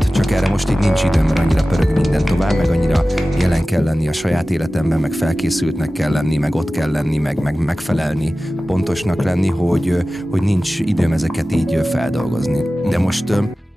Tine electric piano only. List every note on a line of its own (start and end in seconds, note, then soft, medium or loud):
0.00 0.17 E4 medium
1.14 2.05 C#4 medium
3.16 3.81 E4 medium
4.03 4.91 F#4 medium
4.85 5.75 E4 medium
6.55 7.42 G#4 medium
8.77 9.66 E4 medium
8.82 9.69 G#4 soft
8.87 9.71 A4 soft
9.76 10.66 C#4 soft
10.81 11.05 G#3 medium
10.86 11.08 B3 soft
10.91 11.11 C#4 soft
11.55 11.90 B3 medium
11.91 12.80 B3 soft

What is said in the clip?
Csak erre most így nincs időm, mert annyira pörög minden tovább, meg annyira jelen kell lenni a saját életemben, meg felkészültnek kell lenni, meg ott kell lenni, meg, meg megfelelni, pontosnak lenni, hogy, hogy nincs időm ezeket így feldolgozni. De mhm. most